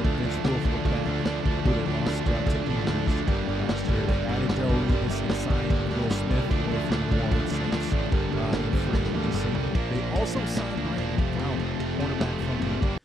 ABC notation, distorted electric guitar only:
X:1
M:4/4
L:1/8
Q:1/4=148
K:Gm
V:1 name="Distorted electric guitar" clef=bass
[D,A,D] [D,A,D] [D,A,D] [D,A,D] [D,A,D] [D,A,D] [D,A,D] [D,A,D] | [D,A,D] [D,A,D] [D,A,D] [D,A,D] [D,A,D] [D,A,D] [D,A,D] [D,A,D] | [G,,D,G,] [G,,D,G,] [G,,D,G,] [G,,D,G,] [G,,D,G,] [G,,D,G,] [G,,D,G,] [G,,D,G,] | [G,,D,G,] [G,,D,G,] [G,,D,G,] [G,,D,G,] [G,,D,G,] [G,,D,G,] [G,,D,G,] [G,,D,G,] |
[D,A,D] [D,A,D] [D,A,D] [D,A,D] [D,A,D] [D,A,D] [D,A,D] [D,A,D] | [G,,D,G,] [G,,D,G,] [G,,D,G,] [G,,D,G,] [G,,D,G,] [G,,D,G,] [G,,D,G,] [G,,D,G,] | [B,,F,B,D]3 [F,B,D] [B,,F,B,D] [F,B,D] [B,,F,B,D] [F,,C,F,A,C] | [F,,C,F,A,C]3 [F,A,C] [C,F,A,C] [F,A,C] [F,,C,F,A,C] [G,,D,G,B,D] |]